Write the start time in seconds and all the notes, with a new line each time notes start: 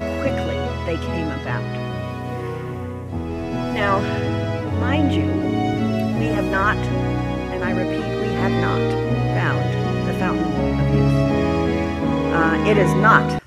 Already playing: E2 G#3 B3 G#4 B4 C#5 E5
0.24 B2 B3 F#5
0.64 B3 B4 E5
1.06 B2 G#4
1.47 B1 B2 F#4 D#5
1.89 F#2 B3
2.31 D#3 B3 F#4 B4
2.73 F#2 B2 F#4
3.11 E1 E2 B3 G#4 E5 G#5
3.38 B2
3.51 B2 B4
3.65 B3
3.90 G#1 G#2 B3 E4 G#4
4.15 G#4
4.27 B3 E4
4.41 D#4
4.66 F#1 F#2 D#4 A4 C#5 F#5
4.91 C#3
5.05 C#3 G#4
5.16 A3
5.41 A1 A2 A3 C#4 F#4 G#4 F#5
5.66 G#4
5.79 A3 C#4 E5
5.90 C#4
6.15 B1 B2 D#4 F#4 D#5 G#5
6.40 F#3
6.53 F#2 B3
6.65 C#4
6.90 F#3 C#4 D#4 C#5
7.15 F#4
7.27 F#3
7.39 D#4
7.63 A#1 A#2 D#4 G4 D#5 G5
7.88 A#3
8.01 A#2 G4
8.12 C#4
8.37 A#3 C#4 D#4 C5 D#5
8.62 A#4
8.74 A#3 A#4
8.85 D#4
9.09 B1 B2 B3 G#4 D#5 F#5
9.34 F#3
9.47 F#2 G#4
9.58 B3
9.83 G#3 D#4 F#4
10.08 G#4
10.20 G#3 D#4 G#4
10.32 F#4
10.57 C#2 C#3 C#4 G#4 C#5 E5
10.82 C#4
10.93 G#2 E5
11.06 G#3
11.29 E2 E3 G#3 C#4 E4 D#5 G#5
11.55 G#4
11.66 G#3 B3 C#5
11.79 E4
12.02 D#2 D#3 C#4 B4 G#5
12.27 B3
12.38 D#3 G#3
12.51 C#4
12.75 B3 C#4 F#4 B4 F#5
13.01 B4
13.13 B3
13.25 F#4